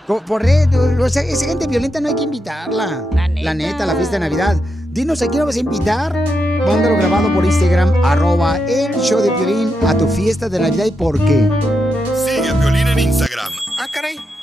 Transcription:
0.43 F1
0.74 C4 D4 G4 A4
1.32 C4 D4 G4 C5
1.63 G1
1.76 A1
2.08 C#4 E4 G4 A4
2.66 C#4 E4 G4 A4
3.11 D2
3.87 C4 E4 F4 A4
4.31 C#4 F4 G4 A#4, muted upright bass stroke
4.45 D#2
5.21 C#4 F4 G4 A#4
5.66 F3 C4 D4 G4 C5
5.80 F2, kick, open hi-hat
6.12 D#4
6.26 D4, closed hi-hat
6.58 C4
6.70 A3 C4 D4 D#4 G4, closed hi-hat
7.00 D4, snare, ride
7.15 E2 G#3 B3 D4 F#4
7.46 D4
7.59 C4, closed hi-hat
7.92 B3
8.04 open hi-hat
8.08 D4
8.37 C#4
8.48 A1, kick, open hi-hat
8.82 C#4
8.92 F#3 B3 C#4 E4, closed hi-hat
8.96 C4
9.23 B3, open hi-hat
9.37 closed hi-hat
9.41 C#4
9.67 open hi-hat
9.71 A#3
9.81 F#1 G#3 A#3 C#4 E4, kick, open hi-hat
10.26 closed hi-hat
10.57 G#3 A#3 C#4 E4, open hi-hat
10.71 open hi-hat
11.01 kick
11.15 G#1 D#4, kick, open hi-hat
11.49 D4
11.61 G3 A#3 C4 D#4, closed hi-hat
11.91 A#3, open hi-hat
12.05 C4, closed hi-hat
12.36 G3 A#3 D4 E4
12.49 C2, kick, open hi-hat
12.94 G3 A#3 D4 E4, closed hi-hat

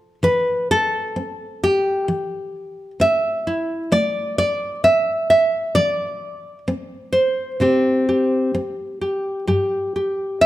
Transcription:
Already playing: F4 A4 C5
0.23 E3 B4
0.71 A4
1.16 C4
1.64 G4
2.08 E3
3.00 C4 E5
3.47 E4
3.92 A3 D5
4.38 D5
4.84 C4 E5
5.30 E5
5.75 E3 D5
6.68 C4
7.12 C5
7.60 C3 C4 G4
8.09 G4
8.55 C4
9.01 G4
9.47 G2 G4
9.96 G4
10.41 E5

